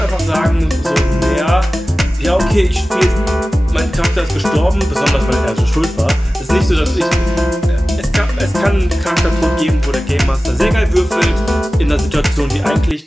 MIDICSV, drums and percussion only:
0, 0, Header, 1, 2, 480
1, 0, Start_track
1, 0, Tempo, 512821
1, 422, Time_signature, 4, 2, 24, 8
1, 12084, End_track
2, 0, Start_track
2, 0, Title_t, "Drums"
2, 81, Note_on_c, 9, 37, 83
2, 85, Note_on_c, 9, 70, 39
2, 175, Note_off_c, 9, 37, 0
2, 178, Note_off_c, 9, 70, 0
2, 181, Note_on_c, 9, 46, 109
2, 275, Note_off_c, 9, 46, 0
2, 323, Note_on_c, 9, 70, 87
2, 325, Note_on_c, 9, 63, 95
2, 416, Note_off_c, 9, 70, 0
2, 419, Note_off_c, 9, 63, 0
2, 422, Note_on_c, 9, 36, 124
2, 428, Note_on_c, 9, 70, 69
2, 515, Note_off_c, 9, 36, 0
2, 522, Note_off_c, 9, 70, 0
2, 563, Note_on_c, 9, 70, 40
2, 656, Note_off_c, 9, 70, 0
2, 662, Note_on_c, 9, 37, 82
2, 662, Note_on_c, 9, 46, 115
2, 756, Note_off_c, 9, 37, 0
2, 756, Note_off_c, 9, 46, 0
2, 796, Note_on_c, 9, 70, 80
2, 890, Note_off_c, 9, 70, 0
2, 902, Note_on_c, 9, 36, 126
2, 905, Note_on_c, 9, 39, 127
2, 905, Note_on_c, 9, 70, 75
2, 996, Note_off_c, 9, 36, 0
2, 999, Note_off_c, 9, 39, 0
2, 999, Note_off_c, 9, 70, 0
2, 1043, Note_on_c, 9, 70, 41
2, 1050, Note_on_c, 9, 63, 98
2, 1137, Note_off_c, 9, 70, 0
2, 1142, Note_on_c, 9, 46, 108
2, 1143, Note_off_c, 9, 63, 0
2, 1236, Note_off_c, 9, 46, 0
2, 1284, Note_on_c, 9, 70, 76
2, 1377, Note_off_c, 9, 70, 0
2, 1383, Note_on_c, 9, 36, 124
2, 1383, Note_on_c, 9, 70, 71
2, 1476, Note_off_c, 9, 36, 0
2, 1477, Note_off_c, 9, 70, 0
2, 1512, Note_on_c, 9, 70, 37
2, 1522, Note_on_c, 9, 46, 63
2, 1525, Note_on_c, 9, 39, 39
2, 1606, Note_off_c, 9, 70, 0
2, 1616, Note_off_c, 9, 46, 0
2, 1619, Note_off_c, 9, 39, 0
2, 1622, Note_on_c, 9, 37, 81
2, 1622, Note_on_c, 9, 46, 113
2, 1625, Note_on_c, 9, 63, 70
2, 1716, Note_off_c, 9, 37, 0
2, 1716, Note_off_c, 9, 46, 0
2, 1718, Note_off_c, 9, 63, 0
2, 1756, Note_on_c, 9, 70, 80
2, 1760, Note_on_c, 9, 64, 80
2, 1850, Note_off_c, 9, 70, 0
2, 1854, Note_off_c, 9, 64, 0
2, 1863, Note_on_c, 9, 36, 125
2, 1864, Note_on_c, 9, 70, 66
2, 1866, Note_on_c, 9, 39, 127
2, 1957, Note_off_c, 9, 36, 0
2, 1958, Note_off_c, 9, 70, 0
2, 1960, Note_off_c, 9, 39, 0
2, 2004, Note_on_c, 9, 70, 39
2, 2097, Note_off_c, 9, 70, 0
2, 2103, Note_on_c, 9, 46, 112
2, 2197, Note_off_c, 9, 46, 0
2, 2242, Note_on_c, 9, 37, 64
2, 2244, Note_on_c, 9, 63, 101
2, 2247, Note_on_c, 9, 70, 87
2, 2336, Note_off_c, 9, 37, 0
2, 2338, Note_off_c, 9, 63, 0
2, 2341, Note_off_c, 9, 70, 0
2, 2343, Note_on_c, 9, 36, 126
2, 2345, Note_on_c, 9, 70, 75
2, 2437, Note_off_c, 9, 36, 0
2, 2438, Note_off_c, 9, 70, 0
2, 2476, Note_on_c, 9, 70, 44
2, 2570, Note_off_c, 9, 70, 0
2, 2583, Note_on_c, 9, 46, 116
2, 2676, Note_off_c, 9, 46, 0
2, 2724, Note_on_c, 9, 70, 90
2, 2817, Note_off_c, 9, 70, 0
2, 2823, Note_on_c, 9, 36, 126
2, 2826, Note_on_c, 9, 39, 123
2, 2830, Note_on_c, 9, 70, 76
2, 2917, Note_off_c, 9, 36, 0
2, 2920, Note_off_c, 9, 39, 0
2, 2923, Note_off_c, 9, 70, 0
2, 2958, Note_on_c, 9, 70, 47
2, 2962, Note_on_c, 9, 63, 91
2, 3052, Note_off_c, 9, 70, 0
2, 3055, Note_off_c, 9, 63, 0
2, 3063, Note_on_c, 9, 46, 108
2, 3156, Note_off_c, 9, 46, 0
2, 3203, Note_on_c, 9, 70, 87
2, 3297, Note_off_c, 9, 70, 0
2, 3299, Note_on_c, 9, 70, 75
2, 3303, Note_on_c, 9, 36, 124
2, 3392, Note_off_c, 9, 70, 0
2, 3397, Note_off_c, 9, 36, 0
2, 3444, Note_on_c, 9, 70, 39
2, 3538, Note_off_c, 9, 70, 0
2, 3542, Note_on_c, 9, 46, 115
2, 3543, Note_on_c, 9, 63, 72
2, 3636, Note_off_c, 9, 46, 0
2, 3637, Note_off_c, 9, 63, 0
2, 3682, Note_on_c, 9, 37, 66
2, 3685, Note_on_c, 9, 64, 77
2, 3685, Note_on_c, 9, 70, 83
2, 3775, Note_off_c, 9, 37, 0
2, 3779, Note_off_c, 9, 64, 0
2, 3779, Note_off_c, 9, 70, 0
2, 3783, Note_on_c, 9, 36, 122
2, 3784, Note_on_c, 9, 70, 70
2, 3786, Note_on_c, 9, 39, 120
2, 3876, Note_off_c, 9, 36, 0
2, 3877, Note_off_c, 9, 70, 0
2, 3880, Note_off_c, 9, 39, 0
2, 3921, Note_on_c, 9, 70, 44
2, 3922, Note_on_c, 9, 37, 81
2, 4014, Note_off_c, 9, 70, 0
2, 4015, Note_off_c, 9, 37, 0
2, 4023, Note_on_c, 9, 46, 113
2, 4116, Note_off_c, 9, 46, 0
2, 4163, Note_on_c, 9, 63, 104
2, 4167, Note_on_c, 9, 70, 77
2, 4257, Note_off_c, 9, 63, 0
2, 4261, Note_off_c, 9, 70, 0
2, 4262, Note_on_c, 9, 36, 122
2, 4262, Note_on_c, 9, 70, 74
2, 4356, Note_off_c, 9, 36, 0
2, 4356, Note_off_c, 9, 70, 0
2, 4403, Note_on_c, 9, 70, 39
2, 4496, Note_off_c, 9, 70, 0
2, 4502, Note_on_c, 9, 37, 78
2, 4502, Note_on_c, 9, 46, 115
2, 4596, Note_off_c, 9, 37, 0
2, 4596, Note_off_c, 9, 46, 0
2, 4640, Note_on_c, 9, 70, 88
2, 4734, Note_off_c, 9, 70, 0
2, 4742, Note_on_c, 9, 36, 123
2, 4746, Note_on_c, 9, 39, 122
2, 4749, Note_on_c, 9, 70, 72
2, 4836, Note_off_c, 9, 36, 0
2, 4840, Note_off_c, 9, 39, 0
2, 4843, Note_off_c, 9, 70, 0
2, 4880, Note_on_c, 9, 63, 102
2, 4882, Note_on_c, 9, 70, 43
2, 4973, Note_off_c, 9, 63, 0
2, 4976, Note_off_c, 9, 70, 0
2, 4982, Note_on_c, 9, 46, 110
2, 5076, Note_off_c, 9, 46, 0
2, 5124, Note_on_c, 9, 70, 77
2, 5218, Note_off_c, 9, 70, 0
2, 5221, Note_on_c, 9, 70, 64
2, 5222, Note_on_c, 9, 36, 123
2, 5315, Note_off_c, 9, 70, 0
2, 5316, Note_off_c, 9, 36, 0
2, 5362, Note_on_c, 9, 46, 65
2, 5362, Note_on_c, 9, 70, 44
2, 5365, Note_on_c, 9, 39, 37
2, 5455, Note_off_c, 9, 46, 0
2, 5455, Note_off_c, 9, 70, 0
2, 5458, Note_off_c, 9, 39, 0
2, 5463, Note_on_c, 9, 37, 75
2, 5463, Note_on_c, 9, 46, 114
2, 5463, Note_on_c, 9, 63, 64
2, 5556, Note_off_c, 9, 37, 0
2, 5556, Note_off_c, 9, 46, 0
2, 5557, Note_off_c, 9, 63, 0
2, 5599, Note_on_c, 9, 64, 84
2, 5603, Note_on_c, 9, 70, 75
2, 5693, Note_off_c, 9, 64, 0
2, 5697, Note_off_c, 9, 70, 0
2, 5702, Note_on_c, 9, 36, 124
2, 5706, Note_on_c, 9, 39, 117
2, 5706, Note_on_c, 9, 70, 71
2, 5796, Note_off_c, 9, 36, 0
2, 5799, Note_off_c, 9, 39, 0
2, 5800, Note_off_c, 9, 70, 0
2, 5850, Note_on_c, 9, 70, 38
2, 5943, Note_off_c, 9, 70, 0
2, 5943, Note_on_c, 9, 46, 110
2, 6036, Note_off_c, 9, 46, 0
2, 6077, Note_on_c, 9, 63, 97
2, 6079, Note_on_c, 9, 70, 82
2, 6081, Note_on_c, 9, 64, 82
2, 6082, Note_on_c, 9, 37, 61
2, 6171, Note_off_c, 9, 63, 0
2, 6172, Note_off_c, 9, 70, 0
2, 6175, Note_off_c, 9, 37, 0
2, 6175, Note_off_c, 9, 64, 0
2, 6182, Note_on_c, 9, 36, 117
2, 6189, Note_on_c, 9, 70, 67
2, 6276, Note_off_c, 9, 36, 0
2, 6282, Note_off_c, 9, 70, 0
2, 6329, Note_on_c, 9, 70, 42
2, 6422, Note_on_c, 9, 46, 105
2, 6423, Note_off_c, 9, 70, 0
2, 6515, Note_off_c, 9, 46, 0
2, 6560, Note_on_c, 9, 70, 82
2, 6653, Note_off_c, 9, 70, 0
2, 6661, Note_on_c, 9, 70, 69
2, 6662, Note_on_c, 9, 36, 118
2, 6665, Note_on_c, 9, 39, 115
2, 6755, Note_off_c, 9, 70, 0
2, 6756, Note_off_c, 9, 36, 0
2, 6759, Note_off_c, 9, 39, 0
2, 6798, Note_on_c, 9, 63, 91
2, 6802, Note_on_c, 9, 70, 40
2, 6891, Note_off_c, 9, 63, 0
2, 6895, Note_off_c, 9, 70, 0
2, 6902, Note_on_c, 9, 46, 105
2, 6996, Note_off_c, 9, 46, 0
2, 7038, Note_on_c, 9, 70, 75
2, 7132, Note_off_c, 9, 70, 0
2, 7142, Note_on_c, 9, 70, 70
2, 7143, Note_on_c, 9, 36, 120
2, 7235, Note_off_c, 9, 70, 0
2, 7236, Note_off_c, 9, 36, 0
2, 7280, Note_on_c, 9, 70, 42
2, 7374, Note_off_c, 9, 70, 0
2, 7382, Note_on_c, 9, 46, 107
2, 7384, Note_on_c, 9, 63, 66
2, 7476, Note_off_c, 9, 46, 0
2, 7478, Note_off_c, 9, 63, 0
2, 7519, Note_on_c, 9, 64, 81
2, 7519, Note_on_c, 9, 70, 80
2, 7522, Note_on_c, 9, 37, 67
2, 7613, Note_off_c, 9, 64, 0
2, 7613, Note_off_c, 9, 70, 0
2, 7616, Note_off_c, 9, 37, 0
2, 7622, Note_on_c, 9, 70, 64
2, 7623, Note_on_c, 9, 36, 123
2, 7626, Note_on_c, 9, 39, 115
2, 7716, Note_off_c, 9, 36, 0
2, 7716, Note_off_c, 9, 70, 0
2, 7720, Note_off_c, 9, 39, 0
2, 7758, Note_on_c, 9, 70, 36
2, 7763, Note_on_c, 9, 37, 75
2, 7852, Note_off_c, 9, 70, 0
2, 7856, Note_off_c, 9, 37, 0
2, 7863, Note_on_c, 9, 46, 105
2, 7957, Note_off_c, 9, 46, 0
2, 8001, Note_on_c, 9, 70, 76
2, 8002, Note_on_c, 9, 63, 93
2, 8094, Note_off_c, 9, 70, 0
2, 8095, Note_off_c, 9, 63, 0
2, 8096, Note_on_c, 9, 70, 71
2, 8103, Note_on_c, 9, 36, 117
2, 8189, Note_off_c, 9, 70, 0
2, 8196, Note_off_c, 9, 36, 0
2, 8240, Note_on_c, 9, 70, 39
2, 8334, Note_off_c, 9, 70, 0
2, 8343, Note_on_c, 9, 37, 81
2, 8343, Note_on_c, 9, 46, 106
2, 8436, Note_off_c, 9, 37, 0
2, 8436, Note_off_c, 9, 46, 0
2, 8481, Note_on_c, 9, 70, 83
2, 8574, Note_off_c, 9, 70, 0
2, 8583, Note_on_c, 9, 36, 119
2, 8584, Note_on_c, 9, 70, 67
2, 8586, Note_on_c, 9, 39, 116
2, 8676, Note_off_c, 9, 36, 0
2, 8677, Note_off_c, 9, 70, 0
2, 8679, Note_off_c, 9, 39, 0
2, 8720, Note_on_c, 9, 63, 90
2, 8724, Note_on_c, 9, 70, 37
2, 8813, Note_off_c, 9, 63, 0
2, 8817, Note_off_c, 9, 70, 0
2, 8822, Note_on_c, 9, 46, 98
2, 8916, Note_off_c, 9, 46, 0
2, 8972, Note_on_c, 9, 70, 80
2, 9063, Note_on_c, 9, 36, 116
2, 9065, Note_off_c, 9, 70, 0
2, 9070, Note_on_c, 9, 70, 62
2, 9157, Note_off_c, 9, 36, 0
2, 9164, Note_off_c, 9, 70, 0
2, 9201, Note_on_c, 9, 46, 61
2, 9205, Note_on_c, 9, 39, 36
2, 9209, Note_on_c, 9, 70, 41
2, 9295, Note_off_c, 9, 46, 0
2, 9298, Note_off_c, 9, 39, 0
2, 9302, Note_on_c, 9, 37, 78
2, 9302, Note_on_c, 9, 46, 103
2, 9303, Note_off_c, 9, 70, 0
2, 9303, Note_on_c, 9, 63, 65
2, 9395, Note_off_c, 9, 37, 0
2, 9395, Note_off_c, 9, 46, 0
2, 9397, Note_off_c, 9, 63, 0
2, 9443, Note_on_c, 9, 70, 74
2, 9445, Note_on_c, 9, 64, 69
2, 9537, Note_off_c, 9, 70, 0
2, 9538, Note_off_c, 9, 64, 0
2, 9543, Note_on_c, 9, 36, 120
2, 9544, Note_on_c, 9, 70, 64
2, 9545, Note_on_c, 9, 39, 112
2, 9637, Note_off_c, 9, 36, 0
2, 9638, Note_off_c, 9, 70, 0
2, 9639, Note_off_c, 9, 39, 0
2, 9681, Note_on_c, 9, 70, 43
2, 9775, Note_off_c, 9, 70, 0
2, 9782, Note_on_c, 9, 46, 103
2, 9876, Note_off_c, 9, 46, 0
2, 9921, Note_on_c, 9, 37, 63
2, 9924, Note_on_c, 9, 70, 82
2, 9927, Note_on_c, 9, 63, 88
2, 10014, Note_off_c, 9, 37, 0
2, 10017, Note_off_c, 9, 70, 0
2, 10020, Note_off_c, 9, 63, 0
2, 10023, Note_on_c, 9, 36, 111
2, 10024, Note_on_c, 9, 70, 60
2, 10116, Note_off_c, 9, 36, 0
2, 10117, Note_off_c, 9, 70, 0
2, 10161, Note_on_c, 9, 70, 35
2, 10254, Note_off_c, 9, 70, 0
2, 10262, Note_on_c, 9, 46, 105
2, 10355, Note_off_c, 9, 46, 0
2, 10398, Note_on_c, 9, 70, 80
2, 10492, Note_off_c, 9, 70, 0
2, 10503, Note_on_c, 9, 36, 116
2, 10505, Note_on_c, 9, 39, 121
2, 10511, Note_on_c, 9, 70, 61
2, 10596, Note_off_c, 9, 36, 0
2, 10599, Note_off_c, 9, 39, 0
2, 10604, Note_off_c, 9, 70, 0
2, 10639, Note_on_c, 9, 70, 41
2, 10640, Note_on_c, 9, 63, 89
2, 10733, Note_off_c, 9, 70, 0
2, 10734, Note_off_c, 9, 63, 0
2, 10742, Note_on_c, 9, 46, 98
2, 10835, Note_off_c, 9, 46, 0
2, 10884, Note_on_c, 9, 70, 74
2, 10978, Note_off_c, 9, 70, 0
2, 10980, Note_on_c, 9, 70, 67
2, 10983, Note_on_c, 9, 36, 117
2, 11073, Note_off_c, 9, 70, 0
2, 11076, Note_off_c, 9, 36, 0
2, 11123, Note_on_c, 9, 70, 36
2, 11216, Note_off_c, 9, 70, 0
2, 11219, Note_on_c, 9, 63, 61
2, 11222, Note_on_c, 9, 46, 103
2, 11313, Note_off_c, 9, 63, 0
2, 11315, Note_off_c, 9, 46, 0
2, 11361, Note_on_c, 9, 37, 69
2, 11363, Note_on_c, 9, 70, 79
2, 11364, Note_on_c, 9, 64, 75
2, 11455, Note_off_c, 9, 37, 0
2, 11456, Note_off_c, 9, 70, 0
2, 11457, Note_off_c, 9, 64, 0
2, 11462, Note_on_c, 9, 36, 114
2, 11464, Note_on_c, 9, 70, 62
2, 11465, Note_on_c, 9, 39, 115
2, 11556, Note_off_c, 9, 36, 0
2, 11558, Note_off_c, 9, 70, 0
2, 11559, Note_off_c, 9, 39, 0
2, 11601, Note_on_c, 9, 37, 81
2, 11602, Note_on_c, 9, 70, 40
2, 11694, Note_off_c, 9, 37, 0
2, 11695, Note_off_c, 9, 70, 0
2, 11701, Note_on_c, 9, 46, 102
2, 11795, Note_off_c, 9, 46, 0
2, 11846, Note_on_c, 9, 63, 88
2, 11850, Note_on_c, 9, 70, 78
2, 11940, Note_off_c, 9, 63, 0
2, 11940, Note_off_c, 9, 70, 0
2, 11940, Note_on_c, 9, 70, 64
2, 11942, Note_on_c, 9, 36, 116
2, 12034, Note_off_c, 9, 70, 0
2, 12036, Note_off_c, 9, 36, 0
2, 12084, End_track
0, 0, End_of_file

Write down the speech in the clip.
einfach sagen, so, naja, ja, okay, ich spiele jetzt, mein Charakter ist gestorben, besonders weil er so schuld war. Es ist nicht so, dass ich. Es kann, es kann einen Charaktertod geben, wo der Game Master sehr geil würfelt, in einer Situation, die eigentlich